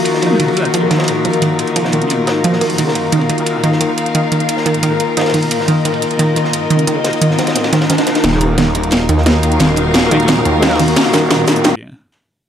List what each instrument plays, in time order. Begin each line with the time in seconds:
Already playing: synth drone D#3 A#3 F4 F#4, string section D#4 A#4 F5
0.05 closed hi-hat, ride
0.14 snare
0.22 synth arpeggio sound F3, closed hi-hat, ride
0.40 synth arpeggio sound D#3, closed hi-hat, ride
0.48 ride
0.57 closed hi-hat, ride
0.65 closed hi-hat
0.74 synth arpeggio sound F3, closed hi-hat, ride
0.91 synth arpeggio sound D#3, snare, closed hi-hat, ride
0.99 snare, ride
1.03 snare, ride
1.08 closed hi-hat, ride
1.25 synth arpeggio sound F3, closed hi-hat, ride
1.33 closed hi-hat
1.42 synth arpeggio sound D#3, closed hi-hat, ride
1.59 closed hi-hat, ride
1.67 closed hi-hat
1.76 synth arpeggio sound F3, closed hi-hat, ride
1.84 snare
1.92 synth arpeggio sound D#3, closed hi-hat, ride
2.02 closed hi-hat
2.10 closed hi-hat, ride
2.27 synth arpeggio sound D#4, snare, closed hi-hat, ride
2.44 synth arpeggio sound F3, closed hi-hat, ride
2.53 snare
2.61 synth arpeggio sound A#3, closed hi-hat, open hi-hat
2.70 closed hi-hat
2.78 synth arpeggio sound D#3, synth drone A#4, closed hi-hat, ride
2.88 snare
2.95 closed hi-hat, ride
3.02 string section F5
3.12 synth arpeggio sound D#3, closed hi-hat, ride
3.21 ride
3.29 synth arpeggio sound D#3, closed hi-hat, ride
3.38 closed hi-hat
3.46 closed hi-hat, ride
3.63 synth arpeggio sound D#3, closed hi-hat, ride
3.72 snare
3.81 synth arpeggio sound D#3, closed hi-hat, ride
3.98 closed hi-hat, ride
4.06 closed hi-hat
4.15 synth arpeggio sound D#3, closed hi-hat, ride
4.32 synth arpeggio sound D#3, closed hi-hat, ride
4.40 closed hi-hat
4.49 closed hi-hat, ride
4.57 snare
4.66 synth arpeggio sound D#3, closed hi-hat, ride
4.74 closed hi-hat
4.83 synth arpeggio sound D#3, closed hi-hat, ride
5.00 closed hi-hat, ride
5.17 synth arpeggio sound D#3, snare, closed hi-hat, ride
5.21 snare, ride
5.25 snare, ride
5.29 snare, ride
5.33 synth arpeggio sound D#3, closed hi-hat, open hi-hat
5.43 closed hi-hat
5.51 closed hi-hat, ride, riser
5.60 snare
5.68 synth arpeggio sound D#3, closed hi-hat, ride
5.74 string section D#5
5.85 synth arpeggio sound D#3, closed hi-hat, ride
5.94 ride
6.02 closed hi-hat, ride
6.11 closed hi-hat
6.19 synth arpeggio sound D#3, closed hi-hat, ride
6.36 synth arpeggio sound D#3, closed hi-hat, ride
6.44 snare
6.53 closed hi-hat, ride
6.70 synth arpeggio sound D#3, closed hi-hat, ride
6.79 closed hi-hat
6.87 synth arpeggio sound D#3, closed hi-hat, ride
7.04 snare, closed hi-hat, ride
7.13 closed hi-hat
7.22 synth arpeggio sound D#3, closed hi-hat, ride
7.31 snare
7.39 synth arpeggio sound D#3, snare, closed hi-hat, ride
7.47 snare, closed hi-hat, ride
7.55 snare, closed hi-hat, ride
7.64 snare, ride
7.73 synth arpeggio sound D#3, snare, closed hi-hat, ride
7.81 snare, ride
7.90 synth arpeggio sound D#3, snare, closed hi-hat, ride
7.98 snare, closed hi-hat, ride
8.07 snare, closed hi-hat, ride
8.15 snare, closed hi-hat, ride
8.24 detuned saw bass D#1, synth arpeggio sound D#3, synth drone D#3 A#3 F4 F#4, string section D#4, snare, closed hi-hat, ride, riser
8.32 snare
8.41 closed hi-hat, ride
8.58 synth arpeggio sound D#3, snare, closed hi-hat, ride
8.65 string section A#4, ride
8.75 detuned saw bass D#1, synth arpeggio sound D#3, closed hi-hat, ride
8.83 closed hi-hat
8.91 snare, closed hi-hat, ride
9.09 detuned saw bass D#2, synth arpeggio sound D#3, closed hi-hat, ride
9.18 snare
9.26 synth arpeggio sound D#3, string section F5, snare, closed hi-hat, ride
9.43 closed hi-hat, ride
9.52 closed hi-hat
9.59 detuned saw bass D#1, synth arpeggio sound D#3, snare, closed hi-hat, ride
9.76 synth arpeggio sound D#3, closed hi-hat, ride
9.94 snare, closed hi-hat, ride
10.03 snare
10.11 detuned saw bass D#1, synth arpeggio sound D#3, closed hi-hat, ride
10.20 closed hi-hat
10.28 synth arpeggio sound D#3, snare, closed hi-hat, ride
10.45 detuned saw bass D#2, closed hi-hat, ride
10.62 synth arpeggio sound D#3, snare, closed hi-hat, ride
10.66 snare, ride
10.71 snare, ride
10.75 snare, ride
10.79 synth arpeggio sound D#3, closed hi-hat, open hi-hat
10.88 closed hi-hat
10.96 detuned saw bass D#1, snare, closed hi-hat, ride
11.05 snare
11.14 synth arpeggio sound D#3, snare, closed hi-hat, ride, shaker
11.31 synth arpeggio sound D#3, snare, closed hi-hat, ride
11.40 ride
11.48 detuned saw bass D#1, snare, closed hi-hat, ride, shaker
11.56 closed hi-hat, shaker
11.64 synth arpeggio sound D#3, snare, closed hi-hat, ride